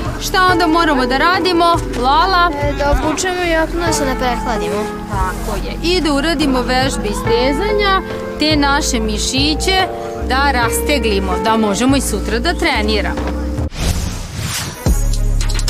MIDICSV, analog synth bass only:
0, 0, Header, 1, 2, 480
1, 0, Start_track
1, 0, Tempo, 845070
1, 277, Time_signature, 4, 2, 24, 8
1, 7770, End_track
2, 0, Start_track
2, 0, Title_t, "Analog synth bass"
2, 0, Program_c, 0, 38
2, 34, Note_on_c, 0, 27, 94
2, 244, Note_off_c, 0, 27, 0
2, 280, Note_on_c, 0, 28, 95
2, 697, Note_off_c, 0, 28, 0
2, 904, Note_on_c, 0, 30, 49
2, 942, Note_off_c, 0, 30, 0
2, 995, Note_on_c, 0, 30, 95
2, 1414, Note_off_c, 0, 30, 0
2, 1489, Note_on_c, 0, 31, 91
2, 1693, Note_off_c, 0, 31, 0
2, 1962, Note_on_c, 0, 29, 92
2, 2169, Note_off_c, 0, 29, 0
2, 2199, Note_on_c, 0, 30, 100
2, 2616, Note_off_c, 0, 30, 0
2, 2826, Note_on_c, 0, 30, 51
2, 2864, Note_off_c, 0, 30, 0
2, 2914, Note_on_c, 0, 30, 85
2, 3398, Note_on_c, 0, 28, 101
2, 3407, Note_off_c, 0, 30, 0
2, 3607, Note_off_c, 0, 28, 0
2, 3641, Note_on_c, 0, 30, 90
2, 3848, Note_off_c, 0, 30, 0
2, 3873, Note_on_c, 0, 30, 98
2, 4084, Note_off_c, 0, 30, 0
2, 4119, Note_on_c, 0, 31, 104
2, 4536, Note_off_c, 0, 31, 0
2, 4743, Note_on_c, 0, 33, 48
2, 4781, Note_off_c, 0, 33, 0
2, 4835, Note_on_c, 0, 33, 104
2, 5254, Note_off_c, 0, 33, 0
2, 5330, Note_on_c, 0, 34, 88
2, 5533, Note_off_c, 0, 34, 0
2, 5801, Note_on_c, 0, 36, 102
2, 6008, Note_off_c, 0, 36, 0
2, 6037, Note_on_c, 0, 36, 106
2, 6455, Note_off_c, 0, 36, 0
2, 6665, Note_on_c, 0, 34, 48
2, 6702, Note_off_c, 0, 34, 0
2, 6754, Note_on_c, 0, 34, 97
2, 7173, Note_off_c, 0, 34, 0
2, 7243, Note_on_c, 0, 36, 104
2, 7449, Note_off_c, 0, 36, 0
2, 7482, Note_on_c, 0, 36, 91
2, 7689, Note_off_c, 0, 36, 0
2, 7714, Note_on_c, 0, 39, 93
2, 7770, Note_off_c, 0, 39, 0
2, 7770, End_track
0, 0, End_of_file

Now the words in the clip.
šta onda moramo da radimo? Lala? E, Da obučemo jaknu da se ne prehladimo. Tako je. I da uradimo vežbe istezanja, te naše mišiće da rasteglimo, da možemo i sutra da treniramo.